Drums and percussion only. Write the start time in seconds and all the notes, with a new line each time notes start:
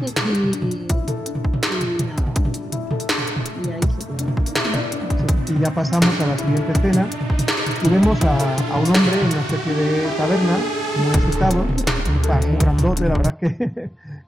0.07 open hi-hat
0.16 snare, closed hi-hat, mid tom
0.35 closed hi-hat
0.44 mid tom
0.53 closed hi-hat
0.62 mid tom
0.71 closed hi-hat
0.89 kick, closed hi-hat, mid tom
1.08 mid tom, open hi-hat
1.26 closed hi-hat
1.35 mid tom
1.45 kick
1.54 mid tom
1.63 snare, closed hi-hat
1.72 snare
1.81 closed hi-hat, mid tom
1.99 closed hi-hat, mid tom
2.18 kick, closed hi-hat
2.27 mid tom
2.36 kick, closed hi-hat
2.45 mid tom
2.54 open hi-hat
2.72 closed hi-hat, mid tom
2.91 mid tom
3.00 open hi-hat
3.09 snare, closed hi-hat
3.18 mid tom
3.27 closed hi-hat
3.36 mid tom
3.46 closed hi-hat
3.64 closed hi-hat, mid tom
3.82 kick, closed hi-hat, mid tom
4.01 open hi-hat
4.10 mid tom
4.12 mid tom
4.14 mid tom
4.17 closed hi-hat, mid tom
4.19 mid tom
4.21 mid tom
4.23 mid tom
4.26 mid tom
4.28 mid tom
4.37 kick
4.46 open hi-hat
4.55 snare, closed hi-hat, mid tom
4.65 snare
4.74 closed hi-hat, mid tom
4.92 closed hi-hat
5.01 mid tom
5.10 kick, closed hi-hat
5.19 mid tom
5.29 kick, closed hi-hat
5.38 mid tom
5.47 open hi-hat
5.56 mid tom
5.65 closed hi-hat
5.84 mid tom
5.93 open hi-hat
6.02 snare, closed hi-hat, mid tom
6.20 closed hi-hat
6.29 mid tom
6.38 closed hi-hat
6.48 mid tom
6.57 closed hi-hat
6.75 kick, closed hi-hat, mid tom
6.93 mid tom, open hi-hat
7.12 closed hi-hat
7.21 mid tom
7.30 kick
7.39 mid tom, open hi-hat
7.48 snare, closed hi-hat
7.57 snare
7.66 closed hi-hat, mid tom
7.71 closed hi-hat
7.76 closed hi-hat
7.80 closed hi-hat
7.85 closed hi-hat, mid tom
8.03 kick, closed hi-hat
8.12 mid tom
8.21 kick, closed hi-hat
8.30 mid tom
8.40 open hi-hat
8.58 closed hi-hat, mid tom
8.76 mid tom
8.85 open hi-hat
8.94 snare, closed hi-hat
9.04 mid tom
9.13 closed hi-hat
9.22 mid tom
9.31 closed hi-hat
9.49 closed hi-hat, mid tom
11.14 kick, closed hi-hat
11.23 mid tom
11.32 open hi-hat
11.41 mid tom
11.51 closed hi-hat
11.69 mid tom
11.78 open hi-hat
11.87 snare, closed hi-hat, mid tom
12.05 closed hi-hat
12.15 mid tom
12.24 closed hi-hat
12.33 mid tom
12.42 closed hi-hat
12.60 kick, closed hi-hat, mid tom
12.79 mid tom, open hi-hat
12.97 closed hi-hat
13.06 mid tom
13.15 kick
13.24 mid tom, open hi-hat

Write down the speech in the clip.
Y, y nada, y, ahí se queda la cosa, ¿no? Sí, y ya pasamos a la siguiente escena y vemos a, a un hombre en una especie de taberna, muy asustado, muy grandote, la verdad que...